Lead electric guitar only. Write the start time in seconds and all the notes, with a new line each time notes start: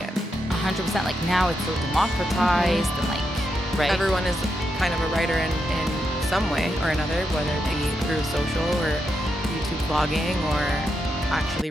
1.77 A4
1.94 A4
2.31 F5
2.64 D5
3.37 C5
3.53 A#4
4.60 A4
4.78 A4
5.15 F5
5.50 C5
6.23 D5
6.41 A#4
7.48 A4
7.65 A4
7.99 F5
8.35 D5
9.08 C5
9.26 A#4
10.36 C5
10.70 G5
10.89 F5
11.23 D5
11.57 C5